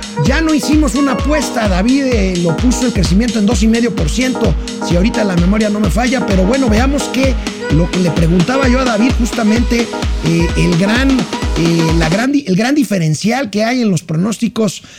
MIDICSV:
0, 0, Header, 1, 6, 480
1, 0, Start_track
1, 0, Key_signature, 5, "minor"
1, 0, Tempo, 465116
1, 1707, Time_signature, 4, 2, 24, 8
1, 12638, End_track
2, 0, Start_track
2, 0, Title_t, "Digital synth lead"
2, 0, Program_c, 0, 84
2, 166, Note_on_c, 0, 71, 90
2, 352, Note_off_c, 0, 71, 0
2, 984, Note_on_c, 0, 73, 90
2, 1465, Note_off_c, 0, 73, 0
2, 7847, Note_on_c, 0, 71, 84
2, 8032, Note_off_c, 0, 71, 0
2, 8809, Note_on_c, 0, 71, 91
2, 8993, Note_off_c, 0, 71, 0
2, 9768, Note_on_c, 0, 71, 88
2, 9953, Note_off_c, 0, 71, 0
2, 10727, Note_on_c, 0, 71, 89
2, 10912, Note_off_c, 0, 71, 0
2, 11690, Note_on_c, 0, 71, 92
2, 11771, Note_off_c, 0, 71, 0
2, 12170, Note_on_c, 0, 71, 90
2, 12251, Note_off_c, 0, 71, 0
2, 12638, End_track
3, 0, Start_track
3, 0, Title_t, "Analog synth pad"
3, 0, Program_c, 1, 89
3, 0, Note_on_c, 1, 56, 76
3, 0, Note_on_c, 1, 59, 70
3, 0, Note_on_c, 1, 70, 83
3, 7454, Note_off_c, 1, 70, 0
3, 7467, Note_on_c, 1, 68, 84
3, 12638, Note_off_c, 1, 56, 0
3, 12638, Note_off_c, 1, 59, 0
3, 12638, Note_off_c, 1, 68, 0
3, 12638, End_track
4, 0, Start_track
4, 0, Title_t, "Synth stab"
4, 0, Program_c, 2, 62
4, 648, Note_on_c, 2, 59, 73
4, 648, Note_on_c, 2, 63, 67
4, 648, Note_on_c, 2, 68, 69
4, 648, Note_on_c, 2, 70, 84
4, 739, Note_off_c, 2, 59, 0
4, 739, Note_off_c, 2, 63, 0
4, 739, Note_off_c, 2, 68, 0
4, 739, Note_off_c, 2, 70, 0
4, 1128, Note_on_c, 2, 59, 78
4, 1128, Note_on_c, 2, 63, 72
4, 1128, Note_on_c, 2, 68, 76
4, 1128, Note_on_c, 2, 70, 91
4, 1442, Note_off_c, 2, 59, 0
4, 1442, Note_off_c, 2, 63, 0
4, 1442, Note_off_c, 2, 68, 0
4, 1442, Note_off_c, 2, 70, 0
4, 1465, Note_on_c, 2, 59, 96
4, 1465, Note_on_c, 2, 63, 88
4, 1465, Note_on_c, 2, 68, 86
4, 1465, Note_on_c, 2, 70, 102
4, 1598, Note_off_c, 2, 59, 0
4, 1598, Note_off_c, 2, 63, 0
4, 1599, Note_off_c, 2, 68, 0
4, 1599, Note_off_c, 2, 70, 0
4, 2568, Note_on_c, 2, 59, 88
4, 2568, Note_on_c, 2, 63, 81
4, 2568, Note_on_c, 2, 68, 79
4, 2568, Note_on_c, 2, 70, 101
4, 2651, Note_off_c, 2, 59, 0
4, 2651, Note_off_c, 2, 63, 0
4, 2651, Note_off_c, 2, 68, 0
4, 2651, Note_off_c, 2, 70, 0
4, 2665, Note_on_c, 2, 59, 83
4, 2665, Note_on_c, 2, 63, 74
4, 2665, Note_on_c, 2, 68, 77
4, 2787, Note_off_c, 2, 59, 0
4, 2788, Note_off_c, 2, 63, 0
4, 2788, Note_off_c, 2, 68, 0
4, 2809, Note_on_c, 2, 59, 74
4, 2809, Note_on_c, 2, 63, 67
4, 2809, Note_on_c, 2, 68, 66
4, 2809, Note_on_c, 2, 70, 84
4, 2899, Note_off_c, 2, 59, 0
4, 2899, Note_off_c, 2, 63, 0
4, 2899, Note_off_c, 2, 68, 0
4, 2899, Note_off_c, 2, 70, 0
4, 4489, Note_on_c, 2, 59, 78
4, 4489, Note_on_c, 2, 63, 69
4, 4489, Note_on_c, 2, 68, 69
4, 4489, Note_on_c, 2, 70, 84
4, 4579, Note_off_c, 2, 59, 0
4, 4579, Note_off_c, 2, 63, 0
4, 4579, Note_off_c, 2, 68, 0
4, 4579, Note_off_c, 2, 70, 0
4, 4968, Note_on_c, 2, 63, 74
4, 4968, Note_on_c, 2, 68, 73
4, 4969, Note_on_c, 2, 59, 82
4, 4969, Note_on_c, 2, 70, 87
4, 5283, Note_off_c, 2, 59, 0
4, 5283, Note_off_c, 2, 63, 0
4, 5283, Note_off_c, 2, 68, 0
4, 5283, Note_off_c, 2, 70, 0
4, 5305, Note_on_c, 2, 63, 89
4, 5305, Note_on_c, 2, 68, 88
4, 5306, Note_on_c, 2, 59, 98
4, 5306, Note_on_c, 2, 70, 106
4, 5439, Note_off_c, 2, 59, 0
4, 5439, Note_off_c, 2, 63, 0
4, 5439, Note_off_c, 2, 68, 0
4, 5439, Note_off_c, 2, 70, 0
4, 6409, Note_on_c, 2, 59, 86
4, 6409, Note_on_c, 2, 63, 81
4, 6409, Note_on_c, 2, 68, 78
4, 6409, Note_on_c, 2, 70, 100
4, 6491, Note_off_c, 2, 63, 0
4, 6491, Note_off_c, 2, 68, 0
4, 6492, Note_off_c, 2, 59, 0
4, 6492, Note_off_c, 2, 70, 0
4, 6649, Note_on_c, 2, 59, 76
4, 6649, Note_on_c, 2, 63, 69
4, 6649, Note_on_c, 2, 68, 67
4, 6649, Note_on_c, 2, 70, 84
4, 6739, Note_off_c, 2, 59, 0
4, 6739, Note_off_c, 2, 63, 0
4, 6739, Note_off_c, 2, 68, 0
4, 6739, Note_off_c, 2, 70, 0
4, 6889, Note_on_c, 2, 59, 97
4, 6889, Note_on_c, 2, 63, 90
4, 6889, Note_on_c, 2, 68, 91
4, 6889, Note_on_c, 2, 70, 108
4, 6979, Note_off_c, 2, 59, 0
4, 6979, Note_off_c, 2, 63, 0
4, 6979, Note_off_c, 2, 68, 0
4, 6979, Note_off_c, 2, 70, 0
4, 7225, Note_on_c, 2, 59, 100
4, 7225, Note_on_c, 2, 63, 92
4, 7225, Note_on_c, 2, 68, 94
4, 7225, Note_on_c, 2, 70, 113
4, 7359, Note_off_c, 2, 59, 0
4, 7359, Note_off_c, 2, 63, 0
4, 7359, Note_off_c, 2, 68, 0
4, 7359, Note_off_c, 2, 70, 0
4, 8328, Note_on_c, 2, 59, 70
4, 8328, Note_on_c, 2, 63, 64
4, 8328, Note_on_c, 2, 68, 65
4, 8328, Note_on_c, 2, 70, 79
4, 8410, Note_off_c, 2, 59, 0
4, 8410, Note_off_c, 2, 63, 0
4, 8410, Note_off_c, 2, 68, 0
4, 8410, Note_off_c, 2, 70, 0
4, 9287, Note_on_c, 2, 59, 72
4, 9287, Note_on_c, 2, 63, 69
4, 9287, Note_on_c, 2, 68, 67
4, 9287, Note_on_c, 2, 70, 84
4, 9370, Note_off_c, 2, 59, 0
4, 9370, Note_off_c, 2, 63, 0
4, 9370, Note_off_c, 2, 68, 0
4, 9370, Note_off_c, 2, 70, 0
4, 10247, Note_on_c, 2, 59, 73
4, 10247, Note_on_c, 2, 63, 66
4, 10247, Note_on_c, 2, 70, 79
4, 10248, Note_on_c, 2, 68, 69
4, 10330, Note_off_c, 2, 59, 0
4, 10330, Note_off_c, 2, 63, 0
4, 10330, Note_off_c, 2, 68, 0
4, 10330, Note_off_c, 2, 70, 0
4, 11208, Note_on_c, 2, 59, 76
4, 11208, Note_on_c, 2, 63, 71
4, 11208, Note_on_c, 2, 68, 69
4, 11208, Note_on_c, 2, 70, 84
4, 11290, Note_off_c, 2, 59, 0
4, 11290, Note_off_c, 2, 63, 0
4, 11290, Note_off_c, 2, 68, 0
4, 11290, Note_off_c, 2, 70, 0
4, 11785, Note_on_c, 2, 59, 76
4, 11785, Note_on_c, 2, 70, 86
4, 11786, Note_on_c, 2, 63, 68
4, 11786, Note_on_c, 2, 68, 70
4, 11919, Note_off_c, 2, 59, 0
4, 11919, Note_off_c, 2, 63, 0
4, 11919, Note_off_c, 2, 68, 0
4, 11919, Note_off_c, 2, 70, 0
4, 12265, Note_on_c, 2, 70, 87
4, 12266, Note_on_c, 2, 59, 80
4, 12266, Note_on_c, 2, 63, 72
4, 12266, Note_on_c, 2, 68, 73
4, 12399, Note_off_c, 2, 59, 0
4, 12399, Note_off_c, 2, 63, 0
4, 12399, Note_off_c, 2, 68, 0
4, 12399, Note_off_c, 2, 70, 0
4, 12638, End_track
5, 0, Start_track
5, 0, Title_t, "Riser"
5, 0, Program_c, 3, 103
5, 0, Note_on_c, 3, 60, 73
5, 12638, Note_off_c, 3, 60, 0
5, 12638, End_track
6, 0, Start_track
6, 0, Title_t, "Drums"
6, 26, Note_on_c, 9, 46, 103
6, 129, Note_off_c, 9, 46, 0
6, 266, Note_on_c, 9, 36, 111
6, 267, Note_on_c, 9, 38, 49
6, 369, Note_off_c, 9, 36, 0
6, 370, Note_off_c, 9, 38, 0
6, 506, Note_on_c, 9, 46, 102
6, 609, Note_off_c, 9, 46, 0
6, 746, Note_on_c, 9, 36, 115
6, 746, Note_on_c, 9, 38, 49
6, 849, Note_off_c, 9, 36, 0
6, 850, Note_off_c, 9, 38, 0
6, 986, Note_on_c, 9, 46, 103
6, 1089, Note_off_c, 9, 46, 0
6, 1226, Note_on_c, 9, 36, 115
6, 1226, Note_on_c, 9, 38, 50
6, 1329, Note_off_c, 9, 36, 0
6, 1329, Note_off_c, 9, 38, 0
6, 1465, Note_on_c, 9, 46, 99
6, 1569, Note_off_c, 9, 46, 0
6, 1705, Note_on_c, 9, 36, 116
6, 1706, Note_on_c, 9, 38, 52
6, 1809, Note_off_c, 9, 36, 0
6, 1810, Note_off_c, 9, 38, 0
6, 1946, Note_on_c, 9, 46, 107
6, 2049, Note_off_c, 9, 46, 0
6, 2186, Note_on_c, 9, 36, 120
6, 2187, Note_on_c, 9, 38, 53
6, 2289, Note_off_c, 9, 36, 0
6, 2290, Note_off_c, 9, 38, 0
6, 2426, Note_on_c, 9, 46, 108
6, 2529, Note_off_c, 9, 46, 0
6, 2665, Note_on_c, 9, 36, 114
6, 2666, Note_on_c, 9, 38, 55
6, 2769, Note_off_c, 9, 36, 0
6, 2769, Note_off_c, 9, 38, 0
6, 2906, Note_on_c, 9, 46, 110
6, 3009, Note_off_c, 9, 46, 0
6, 3049, Note_on_c, 9, 36, 60
6, 3146, Note_off_c, 9, 36, 0
6, 3146, Note_on_c, 9, 36, 118
6, 3147, Note_on_c, 9, 38, 54
6, 3249, Note_off_c, 9, 36, 0
6, 3250, Note_off_c, 9, 38, 0
6, 3386, Note_on_c, 9, 46, 101
6, 3489, Note_off_c, 9, 46, 0
6, 3626, Note_on_c, 9, 36, 118
6, 3626, Note_on_c, 9, 38, 58
6, 3729, Note_off_c, 9, 36, 0
6, 3729, Note_off_c, 9, 38, 0
6, 3865, Note_on_c, 9, 46, 113
6, 3968, Note_off_c, 9, 46, 0
6, 4106, Note_on_c, 9, 36, 122
6, 4106, Note_on_c, 9, 38, 62
6, 4209, Note_off_c, 9, 36, 0
6, 4209, Note_off_c, 9, 38, 0
6, 4346, Note_on_c, 9, 46, 109
6, 4449, Note_off_c, 9, 46, 0
6, 4585, Note_on_c, 9, 38, 59
6, 4586, Note_on_c, 9, 36, 120
6, 4688, Note_off_c, 9, 38, 0
6, 4689, Note_off_c, 9, 36, 0
6, 4825, Note_on_c, 9, 46, 109
6, 4928, Note_off_c, 9, 46, 0
6, 5066, Note_on_c, 9, 36, 121
6, 5066, Note_on_c, 9, 38, 60
6, 5169, Note_off_c, 9, 36, 0
6, 5169, Note_off_c, 9, 38, 0
6, 5306, Note_on_c, 9, 46, 103
6, 5409, Note_off_c, 9, 46, 0
6, 5546, Note_on_c, 9, 36, 116
6, 5546, Note_on_c, 9, 38, 65
6, 5649, Note_off_c, 9, 36, 0
6, 5649, Note_off_c, 9, 38, 0
6, 5786, Note_on_c, 9, 46, 111
6, 5889, Note_off_c, 9, 46, 0
6, 6026, Note_on_c, 9, 36, 121
6, 6026, Note_on_c, 9, 38, 69
6, 6129, Note_off_c, 9, 36, 0
6, 6129, Note_off_c, 9, 38, 0
6, 6265, Note_on_c, 9, 46, 108
6, 6369, Note_off_c, 9, 46, 0
6, 6505, Note_on_c, 9, 38, 70
6, 6506, Note_on_c, 9, 36, 120
6, 6609, Note_off_c, 9, 36, 0
6, 6609, Note_off_c, 9, 38, 0
6, 6745, Note_on_c, 9, 46, 108
6, 6848, Note_off_c, 9, 46, 0
6, 6889, Note_on_c, 9, 36, 62
6, 6985, Note_on_c, 9, 38, 67
6, 6986, Note_off_c, 9, 36, 0
6, 6986, Note_on_c, 9, 36, 124
6, 7088, Note_off_c, 9, 38, 0
6, 7089, Note_off_c, 9, 36, 0
6, 7225, Note_on_c, 9, 46, 107
6, 7328, Note_off_c, 9, 46, 0
6, 7465, Note_on_c, 9, 38, 73
6, 7466, Note_on_c, 9, 36, 114
6, 7568, Note_off_c, 9, 38, 0
6, 7569, Note_off_c, 9, 36, 0
6, 7705, Note_on_c, 9, 38, 77
6, 7705, Note_on_c, 9, 46, 106
6, 7808, Note_off_c, 9, 38, 0
6, 7808, Note_off_c, 9, 46, 0
6, 7945, Note_on_c, 9, 36, 113
6, 7945, Note_on_c, 9, 38, 77
6, 8048, Note_off_c, 9, 38, 0
6, 8049, Note_off_c, 9, 36, 0
6, 8186, Note_on_c, 9, 38, 75
6, 8186, Note_on_c, 9, 46, 105
6, 8289, Note_off_c, 9, 38, 0
6, 8289, Note_off_c, 9, 46, 0
6, 8426, Note_on_c, 9, 36, 114
6, 8426, Note_on_c, 9, 38, 78
6, 8529, Note_off_c, 9, 36, 0
6, 8529, Note_off_c, 9, 38, 0
6, 8665, Note_on_c, 9, 38, 78
6, 8665, Note_on_c, 9, 46, 103
6, 8768, Note_off_c, 9, 38, 0
6, 8768, Note_off_c, 9, 46, 0
6, 8905, Note_on_c, 9, 36, 122
6, 8905, Note_on_c, 9, 38, 76
6, 9009, Note_off_c, 9, 36, 0
6, 9009, Note_off_c, 9, 38, 0
6, 9145, Note_on_c, 9, 38, 78
6, 9145, Note_on_c, 9, 46, 98
6, 9248, Note_off_c, 9, 38, 0
6, 9248, Note_off_c, 9, 46, 0
6, 9385, Note_on_c, 9, 36, 114
6, 9385, Note_on_c, 9, 38, 83
6, 9488, Note_off_c, 9, 38, 0
6, 9489, Note_off_c, 9, 36, 0
6, 9624, Note_on_c, 9, 38, 88
6, 9624, Note_on_c, 9, 46, 105
6, 9728, Note_off_c, 9, 38, 0
6, 9728, Note_off_c, 9, 46, 0
6, 9864, Note_on_c, 9, 38, 84
6, 9865, Note_on_c, 9, 36, 115
6, 9967, Note_off_c, 9, 38, 0
6, 9969, Note_off_c, 9, 36, 0
6, 10105, Note_on_c, 9, 38, 88
6, 10105, Note_on_c, 9, 46, 103
6, 10208, Note_off_c, 9, 38, 0
6, 10208, Note_off_c, 9, 46, 0
6, 10345, Note_on_c, 9, 36, 118
6, 10345, Note_on_c, 9, 38, 89
6, 10448, Note_off_c, 9, 38, 0
6, 10449, Note_off_c, 9, 36, 0
6, 10584, Note_on_c, 9, 38, 90
6, 10584, Note_on_c, 9, 46, 108
6, 10688, Note_off_c, 9, 38, 0
6, 10688, Note_off_c, 9, 46, 0
6, 10729, Note_on_c, 9, 36, 57
6, 10825, Note_on_c, 9, 38, 88
6, 10826, Note_off_c, 9, 36, 0
6, 10826, Note_on_c, 9, 36, 114
6, 10929, Note_off_c, 9, 36, 0
6, 10929, Note_off_c, 9, 38, 0
6, 11066, Note_on_c, 9, 38, 86
6, 11066, Note_on_c, 9, 46, 100
6, 11169, Note_off_c, 9, 38, 0
6, 11169, Note_off_c, 9, 46, 0
6, 11305, Note_on_c, 9, 38, 94
6, 11306, Note_on_c, 9, 36, 116
6, 11408, Note_off_c, 9, 38, 0
6, 11409, Note_off_c, 9, 36, 0
6, 11449, Note_on_c, 9, 38, 83
6, 11545, Note_off_c, 9, 38, 0
6, 11545, Note_on_c, 9, 38, 96
6, 11545, Note_on_c, 9, 46, 105
6, 11648, Note_off_c, 9, 38, 0
6, 11648, Note_off_c, 9, 46, 0
6, 11690, Note_on_c, 9, 38, 81
6, 11786, Note_on_c, 9, 36, 114
6, 11787, Note_off_c, 9, 38, 0
6, 11787, Note_on_c, 9, 38, 96
6, 11889, Note_off_c, 9, 36, 0
6, 11890, Note_off_c, 9, 38, 0
6, 11930, Note_on_c, 9, 38, 84
6, 12027, Note_off_c, 9, 38, 0
6, 12027, Note_on_c, 9, 38, 96
6, 12027, Note_on_c, 9, 46, 98
6, 12130, Note_off_c, 9, 38, 0
6, 12130, Note_off_c, 9, 46, 0
6, 12169, Note_on_c, 9, 38, 88
6, 12266, Note_off_c, 9, 38, 0
6, 12266, Note_on_c, 9, 36, 117
6, 12266, Note_on_c, 9, 38, 97
6, 12369, Note_off_c, 9, 38, 0
6, 12370, Note_off_c, 9, 36, 0
6, 12409, Note_on_c, 9, 38, 88
6, 12505, Note_off_c, 9, 38, 0
6, 12505, Note_on_c, 9, 38, 101
6, 12505, Note_on_c, 9, 46, 106
6, 12609, Note_off_c, 9, 38, 0
6, 12609, Note_off_c, 9, 46, 0
6, 12638, End_track
0, 0, End_of_file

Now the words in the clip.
ya no hicimos una apuesta, David eh, lo puso el crecimiento en 2,5%, si ahorita la memoria no me falla, pero bueno, veamos que lo que le preguntaba yo a David justamente, eh, el, gran, eh, la gran, el gran diferencial que hay en los pronósticos